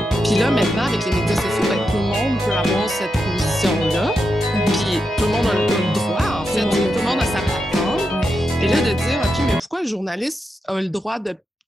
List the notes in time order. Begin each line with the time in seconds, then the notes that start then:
Already playing: E3 E4 G#4
0.00 D#5
0.10 A1 A2 G#4 C#5, kick, closed hi-hat
0.36 E4 B4, closed hi-hat
0.49 D#5
0.61 C#4 F#4 G#5, snare, closed hi-hat
0.74 B4
0.87 E3 E4 G#4 C#5, closed hi-hat
0.99 D#5
1.12 A1 E4 B4, kick, closed hi-hat
1.26 snare
1.37 A2 E4 A4, kick, closed hi-hat
1.51 C#5
1.62 E3 E4 B4 C#5, snare, closed hi-hat
1.76 F#5
1.87 G#1 G#2 E5, kick, closed hi-hat
2.01 D#5
2.13 G#4 C#5 D#5, closed hi-hat
2.34 B4 C#5
2.39 B3 B4, closed hi-hat
2.51 D#5
2.64 E3 G#4 G#5, snare, closed hi-hat
2.78 B4
2.89 D#4 C#5, closed hi-hat
3.03 D#5
3.14 G#1 D#4 G#4 B4, kick, closed hi-hat
3.38 G#1 G#2 D#4 G#4 C#5, kick, closed hi-hat
3.55 C#5
3.64 G#4 B4, snare, closed hi-hat
3.81 F#5
3.90 G#2 A4, closed hi-hat
3.94 E5
4.06 D#5
4.16 G#1 D#4 G#4 C#5, kick, closed hi-hat
4.41 B3 B4, closed hi-hat
4.56 D#5
4.66 E3 D#4 G#5, snare, closed hi-hat
4.71 F#4
4.80 B4
4.92 D#4 G#4 C#5, closed hi-hat
5.06 D#5
5.18 G#1 D#4 B4, kick, closed hi-hat
5.32 snare
5.43 G#2 D#4 G#4, kick, closed hi-hat
5.57 C#5
5.68 G#4 B4 C#5, snare, closed hi-hat
5.82 F#5
5.94 G#2 E5, closed hi-hat
6.08 D#5
6.17 F#1 F#2 C#5 D#5, kick, closed hi-hat
6.43 B4, closed hi-hat
6.47 A4
6.57 D#5
6.71 A3 F#5, snare, closed hi-hat
6.82 B4
6.96 F#3 A4 C#5, closed hi-hat
7.07 D#5
7.21 F#1 D#4 G#4 B4, kick, closed hi-hat
7.36 snare
7.46 F#1 G#4 A4 C#5, kick, closed hi-hat
7.60 C#5
7.72 F#2 D#4 B4, snare, closed hi-hat
7.86 F#5
7.96 D#4 A4 E5, closed hi-hat
8.10 D#5
8.22 E1 E2 G#4 C#5, kick, closed hi-hat
8.48 E4 B4, closed hi-hat
8.61 D#5
8.73 B3 B4 G#5, snare, closed hi-hat
8.87 B4
8.98 E3 G#4 C#5 E5, closed hi-hat
9.11 D#5
9.23 E1 E4 B4, kick, closed hi-hat
9.38 snare
9.48 E2 G#4, kick, closed hi-hat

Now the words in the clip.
Puis là, maintenant, avec les médias sociaux, ben, tout le monde peut avoir cette position-là. Mm-hmm. Puis tout le monde a, le droit, en fait. Tout le monde, a sa plateforme. Et là, de dire, OK, mais pourquoi le journaliste a le droit de,